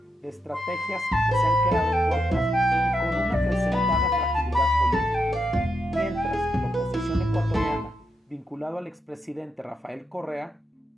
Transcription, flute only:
0.53 1.14 C6 medium
1.13 1.32 A5 loud
1.33 1.69 B5 loud
1.73 1.94 A5 medium
1.93 2.15 G5 medium
2.13 2.32 F5 medium
2.33 2.51 E5 medium
2.53 2.95 G5 loud
2.94 3.36 E5 medium
3.34 3.76 D5 medium
3.74 4.33 B5 loud
4.34 4.40 A5 loud
4.55 4.96 B5 loud
4.94 5.16 A5 medium
5.14 5.34 G5 medium
5.35 5.65 F5 medium
5.95 6.01 E5 loud
6.15 6.71 G#5 medium
7.56 7.74 C6 medium

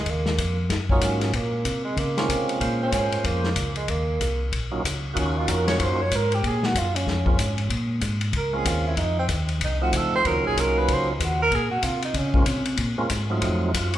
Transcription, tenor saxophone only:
0.00 0.12 G#3 medium
0.10 0.60 A#3 medium
0.91 1.37 C#4 medium
1.36 1.84 A#3 medium
1.85 2.01 G#3 medium
1.99 2.50 A#3 medium
2.83 3.27 C#4 loud
3.26 3.76 A#3 medium
3.77 3.91 G#3 medium
3.90 4.41 A#3 medium
5.19 5.39 C#4 medium
5.37 5.51 F4 medium
5.49 5.67 A#4 medium
5.68 5.84 C#5 loud
5.83 6.03 C5 medium
6.02 6.17 C#5 loud
6.16 6.36 A#4 medium
6.35 6.49 G4 medium
6.48 6.67 G#4 medium
6.65 6.80 F#4 medium
6.79 6.97 F4 medium
6.95 7.71 C#4 medium
8.37 8.58 A#4 medium
8.57 8.70 G#4 medium
8.68 8.88 F4 medium
8.87 9.00 E4 loud
8.98 9.18 D#4 medium
9.19 9.26 C4 medium
9.64 9.81 D#4 medium
9.83 9.98 F#4 medium
9.97 10.14 A4 medium
10.16 10.29 C5 loud
10.27 10.46 A#4 medium
10.47 10.61 G#4 loud
10.60 10.80 A#4 medium
10.79 10.94 B4 loud
10.93 11.10 C5 loud
11.11 11.26 D#4 soft
11.24 11.42 F#4 medium
11.42 11.56 A#4 loud
11.55 11.70 G#4 medium
11.71 11.85 F#4 medium
11.84 12.03 F4 medium
12.05 12.19 D#4 medium
12.17 12.68 C#4 medium

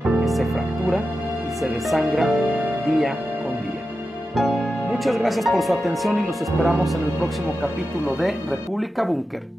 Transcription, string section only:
0.00 8.67 F4 medium
0.04 4.32 A3 medium
0.04 4.31 G4 medium
0.04 4.31 F5 medium
4.33 8.67 A#3 medium
4.33 6.49 G#4 medium
4.33 8.67 C#5 medium
6.52 8.67 G3 medium
6.52 8.67 D#5 medium

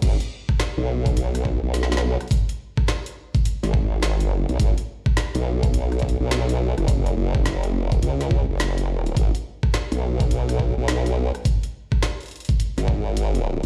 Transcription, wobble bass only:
0.02 0.17 G#1 loud
0.78 1.60 B1 loud
1.63 2.18 B1 loud
3.63 4.22 G#1 medium
4.22 4.46 G1 medium
4.49 4.58 B1 loud
4.60 4.75 G#1 loud
5.35 6.18 B1 loud
6.20 6.75 B1 medium
6.78 7.15 F#1 loud
7.17 7.76 F#1 loud
7.76 8.01 F1 loud
8.02 8.46 C#2 loud
8.49 9.15 F#1 medium
9.17 9.32 G#1 loud
9.92 10.75 B1 loud
10.78 11.32 B1 medium
12.78 13.60 G#1 loud

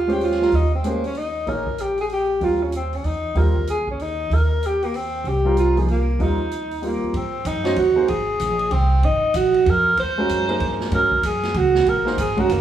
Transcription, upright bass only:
0.00 0.48 D#2 medium
0.52 1.43 D#2 medium
1.47 2.37 A#1 medium
2.41 3.00 D#2 medium
3.04 3.33 E2 medium
3.35 4.26 D#2 medium
4.30 5.21 D#2 medium
5.24 6.15 C2 medium
6.19 6.98 D#2 medium
7.02 muted upright bass stroke soft
7.13 7.44 G#2 medium
7.45 7.76 F#2 medium
7.76 7.95 D#2 medium
7.97 muted upright bass stroke soft
8.09 8.39 G#1 medium
8.40 8.70 A#1 medium
8.71 9.02 C2 medium
9.03 9.21 G#1 medium
9.23 muted upright bass stroke soft
9.34 9.65 A#1 medium
9.66 9.96 F2 medium
9.98 10.28 D#2 medium
10.29 10.60 F#2 medium
10.60 10.91 G2 medium
10.91 11.21 G#2 medium
11.22 11.53 F#2 medium
11.54 11.84 C#2 medium
11.85 12.16 A#1 medium
12.17 12.48 G#1 medium
12.49 12.61 F#1 medium

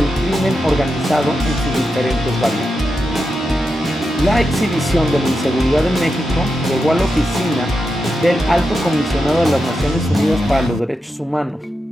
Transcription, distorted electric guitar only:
0.00 0.32 F2 loud
0.00 0.32 C3 loud
0.00 0.34 F3 loud
0.33 0.50 F2 medium
0.33 0.51 C3 medium
0.33 0.51 F3 loud
0.51 0.67 F2 medium
0.51 0.68 C3 medium
0.51 0.68 F3 medium
0.69 1.02 F2 loud
0.69 1.03 C3 loud
0.69 1.04 F3 loud
1.04 1.21 F2 medium
1.04 1.22 C3 medium
1.04 1.23 F3 loud
1.22 1.38 F2 medium
1.22 1.39 C3 medium
1.22 1.39 F3 medium
1.40 1.72 A#2 loud
1.40 1.73 F3 loud
1.40 1.75 A#3 loud
1.74 1.92 A#2 medium
1.74 1.93 F3 loud
1.74 1.95 A#3 medium
1.93 2.08 A#2 medium
1.93 2.08 F3 loud
1.93 2.08 A#3 loud
2.09 2.43 A#2 loud
2.09 2.43 F3 loud
2.09 2.44 A#3 loud
2.44 2.58 A#2 medium
2.44 2.59 F3 medium
2.44 2.60 A#3 loud
2.59 2.77 A#2 medium
2.59 2.78 F3 medium
2.59 2.77 A#3 medium
2.77 3.11 D#3 loud
2.77 3.11 A#3 loud
2.77 3.12 D#4 loud
3.12 3.29 D#3 medium
3.12 3.29 A#3 loud
3.12 3.30 D#4 loud
3.30 3.47 D#3 medium
3.30 3.47 A#3 medium
3.30 3.47 D#4 loud
3.48 3.83 D#3 medium
3.48 3.83 A#3 loud
3.48 3.84 D#4 loud
3.84 4.00 D#3 medium
3.84 4.01 A#3 medium
3.84 4.02 D#4 medium
4.02 4.18 D#3 medium
4.02 4.19 A#3 medium
4.02 4.19 D#4 medium
4.20 4.55 F2 loud
4.20 4.55 C3 loud
4.20 4.56 F3 loud
4.55 4.73 F2 medium
4.55 4.72 C3 medium
4.55 4.74 F3 medium
4.73 4.89 F2 medium
4.73 4.88 C3 loud
4.73 4.90 F3 loud
4.90 5.23 F2 loud
4.90 5.24 C3 loud
4.90 5.25 F3 loud
5.24 5.39 F2 medium
5.24 5.40 C3 medium
5.24 5.41 F3 medium
5.40 5.57 F2 medium
5.40 5.58 C3 medium
5.40 5.59 F3 medium
5.58 5.93 F2 medium
5.58 5.93 C3 loud
5.58 5.95 F3 loud
5.94 6.09 F2 medium
5.94 6.10 C3 medium
5.94 6.11 F3 loud
6.10 6.27 F2 medium
6.10 6.29 C3 medium
6.10 6.29 F3 medium
6.28 6.63 F2 medium
6.28 6.63 C3 loud
6.28 6.64 F3 loud
6.64 6.79 F2 medium
6.64 6.80 C3 loud
6.64 6.81 F3 loud
6.80 6.97 F2 medium
6.80 6.96 C3 medium
6.80 6.96 F3 loud
6.96 7.33 A#2 loud
6.96 7.34 F3 loud
6.96 7.35 A#3 loud
7.34 7.51 A#2 medium
7.34 7.52 F3 medium
7.34 7.52 A#3 loud
7.52 7.68 A#2 medium
7.52 7.70 F3 medium
7.52 7.70 A#3 loud
7.70 8.03 A#2 loud
7.70 8.04 F3 loud
7.70 8.05 A#3 loud
8.04 8.19 A#2 medium
8.04 8.20 F3 medium
8.04 8.20 A#3 medium
8.20 8.37 A#2 medium
8.20 8.38 F3 medium
8.20 8.38 A#3 medium
8.38 8.74 D#3 loud
8.38 8.74 A#3 loud
8.38 8.74 D#4 loud
8.75 8.90 D#3 medium
8.75 8.91 A#3 medium
8.75 8.92 D#4 medium
8.91 9.08 D#3 medium
8.91 9.08 A#3 medium
8.91 9.09 D#4 medium
9.09 9.42 F2 loud
9.09 9.43 C3 loud
9.09 9.43 F3 loud
9.44 9.60 F2 medium
9.44 9.61 C3 medium
9.44 9.61 F3 loud
9.61 9.77 F2 medium
9.61 9.78 C3 medium
9.61 9.78 F3 medium
9.78 9.94 F2 loud
9.96 10.10 F2 medium
10.14 10.47 G#2 loud
10.47 10.65 F2 loud
10.68 muted distorted electric guitar stroke medium

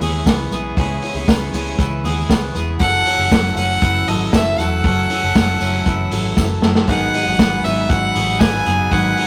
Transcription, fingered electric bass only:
0.00 0.21 D#2 medium
0.26 0.47 C#2 loud
0.51 0.72 B1 medium
0.77 0.98 C#2 loud
1.14 1.25 C#2 medium
1.28 1.49 C#2 medium
1.53 1.74 C#2 loud
1.78 2.00 C#2 loud
2.03 2.24 D#2 medium
2.29 2.50 C#2 loud
2.55 2.76 E1 medium
2.80 3.01 F#1 medium
3.17 3.28 F#1 medium
3.32 3.52 F#1 medium
3.55 3.77 F#1 loud
3.82 4.03 F#1 loud
4.07 4.28 G#1 medium
4.33 4.54 F#1 medium
4.59 4.80 E1 medium
4.85 5.05 F#1 loud
5.23 5.33 F#1 loud
5.35 5.56 F#1 loud
5.60 5.81 F#1 loud
5.86 6.07 F#1 loud
6.12 6.32 G#1 medium
6.37 6.58 F#1 loud
6.63 6.84 F#1 medium
6.88 7.09 G#1 loud
7.26 7.37 G#1 medium
7.39 7.60 G#1 medium
7.65 7.86 G#1 medium
7.90 8.11 G#1 loud
8.16 8.36 A1 medium
8.41 8.62 G#1 medium
8.66 8.87 F#1 medium
8.92 9.13 G#1 loud

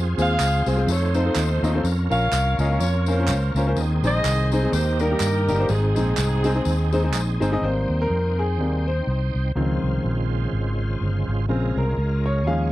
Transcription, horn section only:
0.18 0.84 G#4 medium
0.18 0.84 C5 medium
0.18 0.64 F5 loud
0.69 0.88 F5 loud
0.89 1.14 A4 medium
0.89 1.15 C#5 medium
1.15 1.80 D#4 medium
1.15 1.80 A4 medium
1.15 1.63 C5 loud
1.63 1.84 C#5 medium
2.10 2.79 A#4 medium
2.10 2.77 C#5 medium
2.10 2.55 F5 loud
2.58 2.78 F5 loud
2.79 3.05 F4 medium
2.79 3.73 A#4 medium
2.79 3.06 C#5 loud
3.05 3.72 F4 medium
3.05 3.54 C5 loud
3.55 3.75 C#5 medium
4.04 4.69 G#4 medium
4.04 4.69 C5 loud
4.04 4.49 D#5 loud
4.52 4.72 D#5 loud
4.72 4.97 D#4 medium
4.72 4.97 G4 medium
4.72 5.00 C5 loud
4.99 5.65 D#4 medium
4.99 5.65 G4 medium
4.99 5.69 A#4 loud
5.69 7.37 C4 medium
5.69 7.37 D#4 medium
5.69 7.41 G#4 medium

